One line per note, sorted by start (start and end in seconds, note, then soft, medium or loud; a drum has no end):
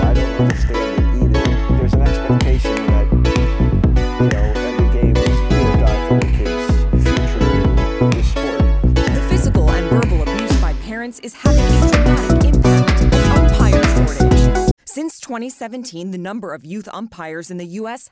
0.03 0.20 B1 loud
0.03 kick loud
0.15 0.49 C#4 medium
0.15 0.49 E4 medium
0.15 0.49 A4 medium
0.15 0.49 B4 medium
0.39 0.52 B2 medium
0.50 0.68 B1 loud
0.50 finger snap loud
0.50 kick loud
0.74 1.09 C#4 medium
0.74 1.09 E4 medium
0.74 1.09 A4 medium
0.74 1.09 B4 medium
0.98 kick loud
1.22 1.39 B1 medium
1.34 1.75 C#4 medium
1.34 1.75 E4 medium
1.34 1.75 A4 medium
1.34 1.75 C#5 loud
1.45 1.55 B2 loud
1.45 finger snap loud
1.45 kick loud
1.69 1.79 B1 loud
1.82 1.90 F#1 medium
1.93 2.11 B1 loud
1.93 kick loud
2.05 2.39 C#4 medium
2.05 2.39 E4 medium
2.05 2.40 A4 medium
2.05 2.40 B4 medium
2.30 2.38 B2 loud
2.41 2.58 B1 medium
2.41 finger snap loud
2.41 kick loud
2.64 2.99 C#4 medium
2.64 3.00 E4 medium
2.64 3.00 A4 medium
2.64 3.00 B4 medium
2.77 finger snap medium
2.88 kick loud
3.12 3.30 B1 medium
3.25 3.66 C#4 medium
3.25 3.66 E4 medium
3.25 3.66 A4 medium
3.25 3.66 B4 loud
3.36 3.45 B2 loud
3.36 finger snap loud
3.36 kick loud
3.60 3.69 B1 loud
3.73 3.81 F#1 medium
3.84 4.01 B1 loud
3.84 kick loud
3.96 4.30 B3 medium
3.96 4.30 D4 medium
3.96 4.30 F#4 medium
3.96 4.30 B4 medium
4.20 4.28 B2 medium
4.31 4.49 B1 medium
4.31 finger snap loud
4.31 kick loud
4.55 4.90 B3 medium
4.55 4.90 D4 medium
4.55 4.90 F#4 medium
4.55 4.90 B4 medium
4.79 kick loud
5.03 5.20 B1 loud
5.15 5.49 B3 medium
5.15 5.50 D4 medium
5.15 5.50 F#4 medium
5.15 5.49 B4 loud
5.26 5.36 B2 loud
5.26 finger snap loud
5.26 kick loud
5.50 5.60 B1 loud
5.50 5.79 B3 medium
5.50 5.79 E4 medium
5.50 5.79 G#4 medium
5.50 5.79 B4 loud
5.63 5.71 F#1 medium
5.74 5.92 B1 loud
5.74 kick loud
5.87 6.20 B3 medium
5.87 6.20 E4 medium
5.87 6.21 G#4 medium
5.87 6.21 B4 loud
6.11 6.19 B2 loud
6.22 6.39 B1 loud
6.22 finger snap loud
6.22 kick loud
6.45 6.80 B3 medium
6.45 6.81 E4 medium
6.45 6.81 G#4 medium
6.45 6.81 B4 loud
6.69 kick loud
6.93 7.11 B1 medium
7.05 7.41 B3 medium
7.05 7.40 E4 medium
7.05 7.41 G#4 medium
7.05 7.40 B4 loud
7.17 7.26 B2 loud
7.17 7.39 E5 medium
7.17 finger snap loud
7.17 kick loud
7.41 7.50 B1 medium
7.41 7.70 C#4 medium
7.41 7.70 E4 medium
7.41 7.70 A4 medium
7.41 7.70 B4 loud
7.41 7.63 B5 medium
7.53 7.62 F#1 medium
7.65 7.82 B1 loud
7.65 kick loud
7.77 8.11 C#4 medium
7.77 8.11 E4 medium
7.77 8.11 A4 medium
7.77 8.11 B4 loud
8.01 8.14 B2 medium
8.12 8.30 B1 medium
8.12 finger snap loud
8.12 kick loud
8.36 8.71 C#4 medium
8.36 8.71 E4 medium
8.36 8.71 A4 medium
8.36 8.71 C#5 loud
8.60 kick loud
8.84 9.01 B1 medium
8.96 9.37 C#4 loud
8.96 9.37 E4 medium
8.96 9.37 A4 medium
8.96 9.37 B4 loud
9.07 9.17 B2 loud
9.07 finger snap loud
9.07 kick loud
9.31 9.41 B1 medium
9.44 9.52 F#1 medium
9.55 9.73 B1 loud
9.55 kick loud
9.67 10.01 C#4 medium
9.67 10.01 E4 medium
9.67 10.01 A4 medium
9.67 10.02 B4 loud
9.91 10.00 B2 loud
10.03 10.20 B1 medium
10.03 finger snap loud
10.03 kick loud
10.26 10.50 C#4 medium
10.26 10.50 E4 medium
10.26 10.50 A4 medium
10.26 10.50 B4 loud
10.39 finger snap medium
10.50 kick loud
10.50 snare medium
11.46 11.63 B1 loud
11.46 11.55 D4 medium
11.46 11.54 D5 loud
11.46 kick loud
11.46 closed hi-hat medium
11.46 crash loud
11.46 shaker medium
11.58 11.85 F#3 medium
11.58 11.85 B3 medium
11.58 11.85 D4 medium
11.58 11.86 F#4 medium
11.58 11.86 B4 loud
11.58 closed hi-hat medium
11.58 shaker medium
11.69 11.87 B1 medium
11.69 open hi-hat medium
11.69 shaker medium
11.82 11.90 E4 medium
11.82 11.90 E5 medium
11.82 closed hi-hat medium
11.82 shaker medium
11.93 11.98 B2 soft
11.93 12.02 D4 medium
11.93 12.02 D5 medium
11.93 kick loud
11.93 clap loud
11.93 closed hi-hat medium
11.93 shaker medium
12.06 12.14 B2 loud
12.06 12.39 F#3 medium
12.06 12.39 B3 medium
12.06 12.40 D4 medium
12.06 12.40 F#4 medium
12.06 12.40 B4 medium
12.06 closed hi-hat medium
12.06 shaker medium
12.17 open hi-hat medium
12.17 shaker medium
12.30 12.38 B1 loud
12.30 12.47 E4 medium
12.30 12.46 E5 medium
12.30 closed hi-hat medium
12.30 shaker medium
12.41 kick loud
12.41 closed hi-hat medium
12.41 shaker medium
12.53 12.62 B1 loud
12.53 closed hi-hat medium
12.53 shaker medium
12.64 12.82 B2 loud
12.64 12.99 F#3 medium
12.64 13.00 B3 medium
12.64 13.00 D4 medium
12.64 13.00 F#4 medium
12.64 12.74 F#4 medium
12.64 13.00 D5 medium
12.64 12.73 F#5 medium
12.64 open hi-hat medium
12.64 shaker medium
12.77 closed hi-hat medium
12.77 shaker medium
12.88 kick loud
12.88 clap loud
12.88 closed hi-hat medium
12.88 shaker medium
13.01 13.09 B1 loud
13.01 closed hi-hat medium
13.01 shaker medium
13.12 13.22 B1 loud
13.12 13.60 G#3 loud
13.12 13.60 B3 medium
13.12 13.60 E4 medium
13.12 13.60 G#4 medium
13.12 13.60 B4 loud
13.12 open hi-hat medium
13.12 shaker medium
13.25 13.33 F#1 medium
13.25 closed hi-hat medium
13.25 shaker medium
13.36 13.54 B1 loud
13.36 13.45 E4 medium
13.36 13.45 E5 loud
13.36 kick loud
13.36 closed hi-hat medium
13.36 shaker medium
13.48 closed hi-hat medium
13.48 shaker medium
13.60 13.77 B1 loud
13.60 open hi-hat medium
13.60 shaker medium
13.72 14.06 G#3 medium
13.72 14.06 B3 medium
13.72 13.81 D4 medium
13.72 14.06 E4 medium
13.72 14.06 G#4 medium
13.72 14.06 B4 medium
13.72 13.80 D5 medium
13.72 closed hi-hat medium
13.72 shaker medium
13.84 13.89 B2 medium
13.84 13.93 E4 medium
13.84 13.92 E5 medium
13.84 kick loud
13.84 clap loud
13.84 closed hi-hat medium
13.84 shaker medium
13.96 14.05 B2 medium
13.96 closed hi-hat medium
13.96 shaker medium
14.07 open hi-hat medium
14.07 shaker medium
14.20 14.28 B1 medium
14.20 14.37 F#4 medium
14.20 14.37 F#5 medium
14.20 closed hi-hat medium
14.20 shaker medium
14.31 14.49 B2 loud
14.31 14.59 G#3 medium
14.31 14.59 B3 medium
14.31 14.59 E4 medium
14.31 14.59 G#4 medium
14.31 14.59 B4 medium
14.31 kick loud
14.31 closed hi-hat medium
14.31 shaker medium
14.44 closed hi-hat medium
14.44 shaker medium
14.55 14.64 F#4 medium
14.55 14.64 F#5 medium
14.55 open hi-hat medium
14.55 shaker medium
14.68 14.71 B1 medium
14.68 closed hi-hat medium
14.68 shaker medium